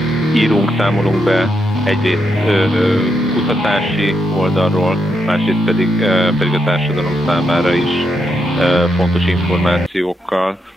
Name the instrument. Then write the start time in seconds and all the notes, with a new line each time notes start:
distorted electric guitar
Already playing: D#2 D#3 A#3 F4
0.22 D#3
0.52 A#2
0.83 D#3
1.14 F4
1.44 G#2
1.75 B3
2.05 G#4
2.36 D#4
2.67 B3
2.98 G#3
3.28 B3
3.58 G#4
3.88 G#2 D#3 G#3
5.10 A2 E3 A3
6.33 D2
6.93 A3
7.25 C4
7.55 F4
7.85 C4
8.15 D3
8.46 C4
8.76 F2
9.37 G3
9.67 C4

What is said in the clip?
írunk, számolunk be egyrészt kutatási oldalról, másrészt pedig, pedig a társadalom számára is fontos információkkal.